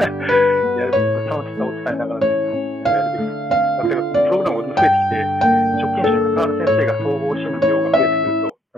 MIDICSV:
0, 0, Header, 1, 3, 480
1, 0, Start_track
1, 0, Tempo, 636267
1, 711, Time_signature, 3, 2, 24, 8
1, 6409, End_track
2, 0, Start_track
2, 0, Title_t, "Felt piano"
2, 0, Program_c, 0, 0
2, 0, Note_on_c, 0, 67, 75
2, 216, Note_on_c, 0, 71, 78
2, 245, Note_off_c, 0, 67, 0
2, 699, Note_on_c, 0, 73, 82
2, 718, Note_off_c, 0, 71, 0
2, 1397, Note_off_c, 0, 73, 0
2, 1670, Note_on_c, 0, 73, 72
2, 2153, Note_on_c, 0, 77, 84
2, 2174, Note_off_c, 0, 73, 0
2, 2638, Note_off_c, 0, 77, 0
2, 2649, Note_on_c, 0, 77, 80
2, 3126, Note_on_c, 0, 74, 75
2, 3145, Note_off_c, 0, 77, 0
2, 3599, Note_on_c, 0, 79, 94
2, 3624, Note_off_c, 0, 74, 0
2, 4072, Note_off_c, 0, 79, 0
2, 4083, Note_on_c, 0, 79, 86
2, 4556, Note_on_c, 0, 69, 77
2, 4579, Note_off_c, 0, 79, 0
2, 5030, Note_on_c, 0, 73, 85
2, 5052, Note_off_c, 0, 69, 0
2, 5737, Note_off_c, 0, 73, 0
2, 5748, Note_on_c, 0, 73, 80
2, 5987, Note_on_c, 0, 76, 76
2, 6000, Note_off_c, 0, 73, 0
2, 6409, Note_off_c, 0, 76, 0
2, 6409, End_track
3, 0, Start_track
3, 0, Title_t, "Nylon-string guitar"
3, 0, Program_c, 1, 24
3, 0, Note_on_c, 1, 43, 64
3, 0, Note_on_c, 1, 50, 52
3, 0, Note_on_c, 1, 55, 53
3, 0, Note_on_c, 1, 59, 45
3, 227, Note_off_c, 1, 55, 0
3, 236, Note_on_c, 1, 55, 47
3, 445, Note_off_c, 1, 50, 0
3, 465, Note_off_c, 1, 59, 0
3, 474, Note_on_c, 1, 59, 43
3, 684, Note_off_c, 1, 43, 0
3, 699, Note_off_c, 1, 55, 0
3, 705, Note_off_c, 1, 59, 0
3, 712, Note_on_c, 1, 45, 64
3, 948, Note_on_c, 1, 52, 48
3, 1182, Note_on_c, 1, 57, 50
3, 1432, Note_on_c, 1, 61, 45
3, 1666, Note_off_c, 1, 57, 0
3, 1675, Note_on_c, 1, 57, 51
3, 1888, Note_off_c, 1, 52, 0
3, 1902, Note_off_c, 1, 61, 0
3, 1911, Note_on_c, 1, 61, 49
3, 2132, Note_off_c, 1, 45, 0
3, 2147, Note_off_c, 1, 57, 0
3, 2151, Note_off_c, 1, 61, 0
3, 2161, Note_on_c, 1, 50, 59
3, 2401, Note_on_c, 1, 57, 53
3, 2640, Note_on_c, 1, 60, 42
3, 2889, Note_on_c, 1, 65, 53
3, 3114, Note_off_c, 1, 60, 0
3, 3123, Note_on_c, 1, 60, 49
3, 3340, Note_off_c, 1, 57, 0
3, 3351, Note_off_c, 1, 65, 0
3, 3360, Note_on_c, 1, 65, 42
3, 3580, Note_off_c, 1, 50, 0
3, 3593, Note_off_c, 1, 60, 0
3, 3598, Note_off_c, 1, 65, 0
3, 3609, Note_on_c, 1, 43, 60
3, 3852, Note_on_c, 1, 50, 50
3, 4094, Note_on_c, 1, 58, 48
3, 4328, Note_on_c, 1, 62, 49
3, 4560, Note_off_c, 1, 58, 0
3, 4569, Note_on_c, 1, 58, 51
3, 4778, Note_off_c, 1, 50, 0
3, 4787, Note_off_c, 1, 62, 0
3, 4796, Note_on_c, 1, 62, 44
3, 5013, Note_off_c, 1, 43, 0
3, 5030, Note_off_c, 1, 58, 0
3, 5032, Note_off_c, 1, 62, 0
3, 5044, Note_on_c, 1, 45, 71
3, 5275, Note_on_c, 1, 52, 53
3, 5521, Note_on_c, 1, 61, 51
3, 5758, Note_on_c, 1, 64, 52
3, 5981, Note_off_c, 1, 61, 0
3, 5990, Note_on_c, 1, 61, 53
3, 6204, Note_off_c, 1, 52, 0
3, 6226, Note_off_c, 1, 64, 0
3, 6235, Note_on_c, 1, 64, 46
3, 6409, Note_off_c, 1, 45, 0
3, 6409, Note_off_c, 1, 61, 0
3, 6409, Note_off_c, 1, 64, 0
3, 6409, End_track
0, 0, End_of_file